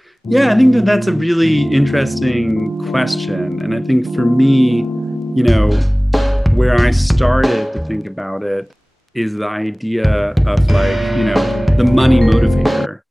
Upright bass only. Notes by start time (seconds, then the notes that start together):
5.48 G1
6.46 G1
6.78 F1
7.10 F1
7.76 D#2
10.70 G1
11.68 G1
12.00 F1
12.32 F1